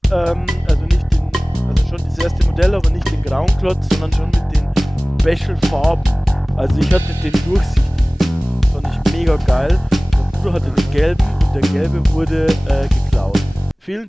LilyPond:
<<
  \new Staff \with { instrumentName = "Fingered electric bass" } { \clef bass \time 4/4 \key fis \mixolydian \tempo 4 = 140 e,,8 e,,8 e,,8 e,,8 e,,8 e,,8 e,,8 b,,8 | e,,8 e,,8 e,,8 e,,8 r8 e,,8 gis,,8 fis,,8 | fis,,8 fis,,8 fis,,8 fis,,8 fis,,8 fis,,8 fis,,8 cis,8 | fis,,8 fis,,8 fis,,8 fis,,8 fis,,8 fis,,8 fis,,8 cis,8 |
e,,4 e,,8 e,,8 e,,4 e,8 b,,8 | e,,8 e,,8 e,,8 e,,8 e,,8 e,,8 f,,8 fis,,8 | fis,,4 fis,,8 fis,,8 fis,,4 fis,8 cis,8 | fis,,8 fis,,8 fis,,8 fis,,8 fis,,8 fis,,8 fis,,8 fis,,8 | }
  \new DrumStaff \with { instrumentName = "Drums" } \drummode { \time 4/4 <hh bd>8 hh8 <hh ss>8 <hh bd>8 <hh bd>8 <hh bd>8 <hh ss>8 hh8 | <hh bd>8 hh8 <hh ss>8 <hh bd>8 <hh bd>8 <hh bd>8 <hh ss>8 hh8 | <hh bd>8 hh8 <hh sn>8 <hh bd>8 <hh bd>8 <hh bd>8 <hh sn>8 hh8 | <hh bd>8 hh8 <hh sn>8 <hh bd>8 <hh bd>8 <hh bd>8 tommh8 toml16 sn16 |
<cymc bd>8 hho8 <hho sn>8 <hho bd>8 <hho bd>8 <hho bd>8 <hho sn>8 hho8 | <hho bd>8 hho8 <hho sn>8 <hho bd>16 sn16 <hho bd>8 <hho bd>8 <hho sn>8 <hho bd>8 | hho8 hho8 <hho sn>8 <hho bd>8 <hho bd>8 <hho bd>8 <hho sn>8 hho8 | <hho bd>8 hho8 <hho sn>8 <hho bd>16 sn16 <hho bd>8 <hho bd>8 <hho sn>8 hho8 | }
>>